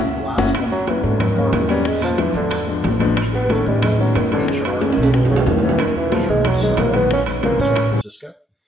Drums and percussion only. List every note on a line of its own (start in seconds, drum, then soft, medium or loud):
0.38 high bongo loud
0.38 high conga loud
0.38 high timbale loud
0.54 high bongo medium
0.54 high conga soft
0.54 high timbale medium
0.71 high conga soft
0.87 high bongo medium
0.87 high conga medium
0.87 high timbale medium
0.87 low timbale medium
1.04 high bongo soft
1.04 high conga soft
1.20 high bongo medium
1.20 high conga soft
1.20 low conga medium
1.20 high timbale medium
1.36 high bongo soft
1.36 high conga soft
1.36 low conga medium
1.53 high bongo soft
1.53 low bongo medium
1.53 high conga medium
1.53 high timbale medium
1.53 low timbale medium
1.69 high bongo soft
1.69 high timbale medium
1.85 high bongo medium
1.85 high conga soft
2.02 high conga soft
2.02 high timbale medium
2.18 high bongo medium
2.18 high conga medium
2.18 high timbale medium
2.18 low timbale medium
2.35 high bongo soft
2.35 high conga soft
2.51 high bongo medium
2.51 high conga soft
2.51 high timbale medium
2.68 high bongo soft
2.68 high conga soft
2.84 high bongo soft
2.84 low bongo medium
2.84 high conga medium
2.84 high timbale medium
2.84 low timbale medium
3.00 high bongo soft
3.00 high conga medium
3.00 high timbale medium
3.17 high bongo medium
3.17 high timbale loud
3.33 high conga soft
3.49 high bongo medium
3.49 high conga medium
3.49 high timbale medium
3.49 low timbale medium
3.67 high bongo soft
3.67 high conga soft
3.82 high bongo medium
3.82 high conga soft
3.82 low conga medium
3.82 high timbale loud
3.99 high bongo soft
3.99 high conga soft
4.15 high bongo soft
4.15 low bongo medium
4.15 high conga medium
4.15 high timbale medium
4.15 low timbale medium
4.32 high bongo soft
4.32 high timbale medium
4.48 high bongo medium
4.48 high conga soft
4.64 high conga soft
4.64 high timbale loud
4.81 high bongo medium
4.81 high conga medium
4.81 high timbale medium
4.93 high timbale medium
4.97 high bongo soft
4.97 high conga soft
5.03 high timbale loud
5.13 high bongo medium
5.13 high conga soft
5.13 high timbale medium
5.25 low timbale medium
5.30 high bongo soft
5.30 high conga soft
5.36 low timbale loud
5.46 high bongo soft
5.46 low bongo medium
5.46 high conga medium
5.46 low timbale medium
5.59 low timbale medium
5.63 high bongo soft
5.63 high conga medium
5.69 low timbale loud
5.79 high bongo medium
5.79 high conga soft
5.79 high timbale loud
5.96 high conga soft
6.12 high bongo medium
6.12 high conga loud
6.12 high timbale medium
6.12 low timbale medium
6.28 high bongo soft
6.28 high conga soft
6.45 high bongo medium
6.45 high conga soft
6.45 low conga medium
6.45 high timbale loud
6.61 high bongo soft
6.61 high conga soft
6.77 high bongo soft
6.77 low bongo loud
6.77 high conga medium
6.77 high timbale loud
6.77 low timbale medium
6.94 high bongo soft
6.94 high timbale medium
7.11 high bongo medium
7.11 high conga soft
7.26 high conga soft
7.26 high timbale loud
7.43 high bongo medium
7.43 high conga medium
7.43 high timbale medium
7.43 low timbale medium
7.60 high bongo soft
7.60 high conga soft
7.76 high bongo medium
7.76 high conga soft
7.76 high timbale medium
7.93 high bongo soft
7.93 high conga soft